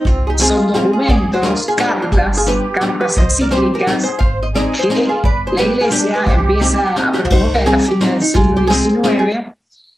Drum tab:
CC |------------------|------------------|------------------|------------------|
HH |x-----x-----x-----|x-----x-----x-----|x-----x-----x-----|x-----x-----x-----|
SD |------o-----o-----|------o-----o-----|------o-----o-----|------o-----o-----|
FT |------------------|------------------|------------------|------------------|
BD |o-----------------|o-----------------|o-----------------|o-----------------|

CC |------------------|------------------|------------------|x-----------------|
HH |x-----x-----x-----|x-----x-----x-----|x-----x-----x-----|------x-----x-----|
SD |------o-----o-----|------o-----o-----|------o-----o--o--|------o-----o-----|
FT |------------------|------------------|-----------------o|------------------|
BD |o-----------------|o-----------------|o-----------------|o-----------------|

CC |------------------|
HH |x-----x-----x-----|
SD |------o-----o-----|
FT |------------------|
BD |o-----------------|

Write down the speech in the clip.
son documentos, cartas, cartas encíclicas que la Iglesia empieza a promover a fines del siglo XIX